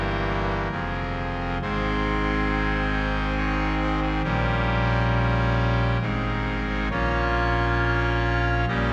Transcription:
0.00 0.68 G1 medium
0.00 0.68 G2 medium
0.00 0.68 E3 medium
0.00 0.68 A#3 medium
0.00 0.68 G4 medium
0.00 1.56 A#4 loud
0.72 1.58 F1 medium
0.72 1.58 F2 medium
0.72 1.58 F3 medium
0.72 1.58 C4 medium
0.72 1.58 G#4 medium
1.61 4.22 G#1 medium
1.61 4.22 G#2 medium
1.61 4.22 D#3 medium
1.61 4.22 C4 medium
1.61 4.01 G#4 medium
1.61 3.34 C5 loud
3.37 3.75 C#5 loud
3.81 4.00 C5 loud
4.03 4.22 G#4 loud
4.24 5.98 A#1 medium
4.24 5.98 A#2 medium
4.24 5.98 G3 medium
4.24 5.98 C#4 medium
4.24 5.98 G4 medium
4.24 6.87 A#4 loud
6.01 6.88 G#1 medium
6.01 6.88 G#2 medium
6.01 6.88 C4 medium
6.01 6.89 D#4 medium
6.01 6.88 G#4 medium
6.90 8.65 A#1 medium
6.90 8.65 A#2 medium
6.90 8.65 A#3 medium
6.90 8.65 C#4 medium
6.90 8.65 F4 medium
6.90 8.65 C#5 loud
8.68 8.92 A#1 medium
8.68 8.92 A#2 medium
8.68 8.92 G3 medium
8.68 8.92 C#4 medium
8.68 8.92 G4 medium
8.68 8.92 D#5 loud

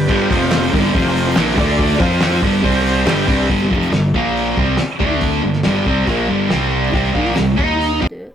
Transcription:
0.00 0.27 D4 medium
0.00 0.28 G4 medium
0.00 0.29 B4 medium
0.08 0.29 G1 loud
0.08 0.29 G2 loud
0.08 0.30 D3 medium
0.08 0.30 G3 loud
0.08 kick loud
0.08 crash loud
0.29 0.71 F1 loud
0.29 0.72 F2 loud
0.29 0.72 C3 loud
0.29 0.73 F3 medium
0.29 0.72 C4 medium
0.29 0.73 F4 medium
0.29 0.73 C5 medium
0.29 kick loud
0.29 clap medium
0.29 open hi-hat medium
0.51 snare loud
0.51 clap medium
0.51 open hi-hat medium
0.72 0.93 G1 loud
0.72 0.92 G2 loud
0.72 0.94 D3 loud
0.72 0.94 G3 loud
0.72 kick loud
0.72 open hi-hat medium
0.93 1.34 F1 medium
0.93 1.35 F2 medium
0.93 1.35 C3 loud
0.93 1.35 F3 loud
0.93 1.36 C4 medium
0.93 1.37 F4 medium
0.93 1.37 C5 medium
0.93 kick loud
0.93 open hi-hat medium
1.15 open hi-hat medium
1.36 1.56 A#1 loud
1.36 1.57 A#2 medium
1.36 1.59 F3 loud
1.36 1.59 A#3 loud
1.36 snare loud
1.36 clap loud
1.36 open hi-hat medium
1.55 1.98 D2 loud
1.55 1.99 D3 medium
1.55 1.99 A3 loud
1.55 1.99 D4 medium
1.55 2.00 A4 medium
1.55 1.99 D5 medium
1.55 kick loud
1.55 open hi-hat medium
1.59 2.00 D4 loud
1.79 kick loud
1.79 open hi-hat medium
1.99 2.40 F2 medium
1.99 2.42 F3 medium
1.99 2.42 C4 medium
1.99 2.43 C4 medium
1.99 2.43 F4 medium
1.99 2.43 F4 loud
1.99 2.43 C5 medium
1.99 kick loud
1.99 clap medium
1.99 open hi-hat medium
2.21 snare loud
2.21 clap medium
2.21 open hi-hat loud
2.42 2.63 G1 loud
2.42 2.63 G2 medium
2.42 2.62 D3 loud
2.42 2.62 G3 loud
2.42 kick loud
2.42 open hi-hat medium
2.62 3.04 C2 medium
2.62 3.05 C3 loud
2.62 3.06 G3 medium
2.62 3.07 C4 medium
2.62 3.06 C4 loud
2.62 3.03 G4 medium
2.62 3.07 C5 medium
2.62 kick loud
2.62 open hi-hat medium
2.85 open hi-hat medium
3.04 3.27 G1 medium
3.04 3.27 G2 medium
3.04 3.26 D3 loud
3.04 3.26 G3 loud
3.04 3.48 D4 medium
3.04 3.49 G4 medium
3.04 3.49 B4 medium
3.04 snare loud
3.04 clap loud
3.04 open hi-hat medium
3.26 3.48 C2 loud
3.26 3.48 C3 medium
3.26 3.49 G3 loud
3.26 3.48 C4 loud
3.26 kick loud
3.26 open hi-hat medium
3.48 3.70 G1 medium
3.48 3.70 G2 medium
3.48 3.70 D3 medium
3.48 3.70 G3 medium
3.48 kick medium
3.48 open hi-hat soft
3.61 snare soft
3.70 3.91 F1 medium
3.70 3.92 F2 medium
3.70 3.92 C3 medium
3.70 3.92 F3 medium
3.70 kick loud
3.82 snare soft
3.92 4.12 G1 medium
3.92 4.09 G2 medium
3.92 4.10 D3 medium
3.92 snare loud
3.92 open hi-hat medium
4.14 4.54 A#1 medium
4.14 4.56 A#2 medium
4.14 4.57 F3 medium
4.14 4.57 A#3 medium
4.14 kick loud
4.37 open hi-hat medium
4.57 4.77 C2 medium
4.57 4.78 C3 medium
4.57 4.78 G3 medium
4.57 4.79 C4 medium
4.57 kick loud
4.77 muted fingered electric bass stroke soft
4.77 muted distorted electric guitar stroke medium
4.77 snare loud
4.77 open hi-hat medium
4.99 5.40 D2 medium
4.99 5.41 D3 medium
4.99 5.42 A3 medium
4.99 5.42 D4 medium
4.99 kick loud
5.21 kick medium
5.21 open hi-hat medium
5.42 5.63 G1 medium
5.42 5.60 G2 medium
5.42 5.60 D3 medium
5.53 snare soft
5.63 5.85 G1 medium
5.63 5.85 G2 medium
5.63 5.85 D3 medium
5.63 5.86 G3 medium
5.63 snare loud
5.63 open hi-hat medium
5.86 6.06 C2 medium
5.86 6.07 C3 medium
5.86 6.07 G3 medium
5.86 6.08 C4 loud
5.86 kick medium
6.07 6.28 A#1 medium
6.07 6.29 A#2 medium
6.07 6.29 F3 medium
6.07 6.29 A#3 loud
6.07 kick loud
6.07 open hi-hat soft
6.28 6.50 G1 medium
6.28 6.50 G2 medium
6.28 6.48 D3 medium
6.28 6.48 G3 medium
6.49 6.91 C2 medium
6.49 6.92 C3 medium
6.49 6.93 G3 medium
6.49 6.93 C4 medium
6.49 snare loud
6.49 open hi-hat medium
6.93 7.14 C2 medium
6.93 7.13 C3 medium
6.93 7.14 G3 medium
6.93 7.14 C4 loud
6.93 kick loud
6.93 open hi-hat soft
7.04 snare soft
7.13 7.36 A#1 medium
7.13 7.35 A#2 medium
7.13 7.36 F3 medium
7.13 7.36 A#3 loud
7.13 kick loud
7.25 snare soft
7.36 7.57 C2 medium
7.36 7.56 C3 medium
7.36 7.56 G3 medium
7.36 snare loud
7.36 open hi-hat medium
7.56 7.99 D#2 medium
7.56 8.00 D#3 medium
7.56 8.00 A#3 loud
7.56 8.00 D#4 medium
7.56 kick loud
7.81 open hi-hat soft
8.01 8.07 F2 medium
8.01 8.07 F3 medium
8.01 8.07 C4 medium
8.01 8.07 F4 medium
8.01 kick loud

